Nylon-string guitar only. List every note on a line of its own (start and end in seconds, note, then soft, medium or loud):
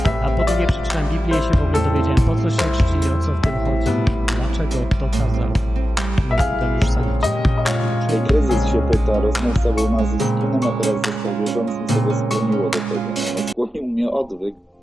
0.00 0.14 G#3 medium
0.00 0.14 C#4 medium
0.00 0.14 F4 medium
0.06 1.73 A2 medium
0.27 0.68 C4 medium
0.48 0.89 G3 medium
0.69 1.31 C4 medium
0.91 1.53 G3 medium
1.12 2.79 E4 medium
1.33 1.95 C4 medium
1.54 2.16 G3 medium
1.75 3.43 A2 medium
1.96 2.37 C4 medium
2.17 2.58 G3 medium
2.38 3.01 C4 medium
2.59 3.22 G3 medium
2.80 4.48 E4 medium
3.02 3.64 C4 medium
3.23 3.85 G3 medium
3.44 5.11 A2 medium
3.65 4.06 C4 medium
3.86 4.27 G3 medium
4.07 4.69 C4 medium
4.28 4.90 G3 medium
4.50 6.17 E4 medium
4.71 5.32 C4 medium
4.91 5.54 G3 medium
5.12 6.81 A2 medium
5.34 5.74 C4 medium
5.55 5.96 G3 medium
5.76 6.38 C4 medium
5.97 6.60 G3 medium
6.18 6.90 E4 medium
6.40 6.90 C4 medium
6.61 6.90 G3 medium
6.82 8.50 A#2 medium
7.03 7.44 C#4 medium
7.24 7.65 G#3 medium
7.45 8.07 C#4 medium
7.66 8.29 G#3 medium
7.88 9.55 F4 medium
8.08 8.71 C#4 medium
8.30 8.92 G#3 medium
8.51 10.19 A#2 medium
8.72 9.13 C#4 medium
8.93 9.34 G#3 medium
9.14 9.76 C#4 medium
9.35 9.97 G#3 medium
9.56 11.24 F4 medium
9.78 10.39 C#4 medium
9.98 10.61 G#3 medium
10.20 11.87 A#2 medium
10.41 10.82 C#4 medium
10.62 11.03 G#3 medium
10.83 11.45 C#4 medium
11.04 11.66 G#3 medium
11.25 12.93 F4 medium
11.46 12.09 C#4 medium
11.67 12.30 G#3 medium
11.89 13.53 A#2 medium
12.10 12.51 C#4 medium
12.31 12.72 G#3 medium
12.52 13.15 C#4 medium
12.73 13.36 G#3 medium
12.95 13.53 F4 medium
13.16 13.53 C#4 medium
13.37 13.53 G#3 medium